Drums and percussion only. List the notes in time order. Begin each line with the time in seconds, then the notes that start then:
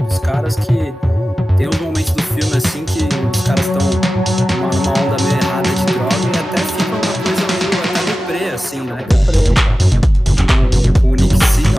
0.34 mid tom
0.69 mid tom
1.03 mid tom
1.38 mid tom
1.72 snare, closed hi-hat
1.95 open hi-hat
2.07 closed hi-hat
2.18 snare, closed hi-hat
2.41 open hi-hat
2.53 closed hi-hat
2.64 snare, closed hi-hat
2.88 open hi-hat
3.00 closed hi-hat
3.11 snare, closed hi-hat
3.34 open hi-hat
3.46 closed hi-hat
3.57 snare, closed hi-hat
3.80 open hi-hat
3.92 closed hi-hat
4.03 snare, closed hi-hat
4.26 open hi-hat
4.38 closed hi-hat
4.49 snare, closed hi-hat
4.72 open hi-hat
4.84 closed hi-hat
4.95 snare, closed hi-hat
5.18 open hi-hat
5.30 closed hi-hat
5.41 snare, closed hi-hat
5.64 snare, open hi-hat
5.76 closed hi-hat
5.88 snare, closed hi-hat
6.11 snare, open hi-hat
6.23 closed hi-hat
6.34 snare, closed hi-hat
6.57 snare, open hi-hat
6.69 closed hi-hat
6.80 snare, closed hi-hat
7.03 snare, open hi-hat
7.15 closed hi-hat
7.26 snare, closed hi-hat
7.38 snare
7.49 snare, open hi-hat
7.61 snare, closed hi-hat
7.72 snare, closed hi-hat
7.84 snare
7.95 snare, open hi-hat
8.07 snare, closed hi-hat
9.11 kick, closed hi-hat, crash
9.23 mid tom
9.34 closed hi-hat, open hi-hat
9.46 closed hi-hat
9.57 kick, snare, clap, closed hi-hat, mid tom
9.80 closed hi-hat, open hi-hat
9.92 closed hi-hat, mid tom
10.03 kick, closed hi-hat
10.15 closed hi-hat
10.26 closed hi-hat, open hi-hat, mid tom
10.38 clap, closed hi-hat
10.49 kick, snare, clap, closed hi-hat
10.61 mid tom
10.72 closed hi-hat, open hi-hat
10.84 closed hi-hat
10.95 kick, closed hi-hat, mid tom
11.18 closed hi-hat, open hi-hat
11.30 snare, closed hi-hat, mid tom
11.41 kick, snare, clap, closed hi-hat
11.53 snare, open hi-hat
11.65 clap, closed hi-hat, open hi-hat, mid tom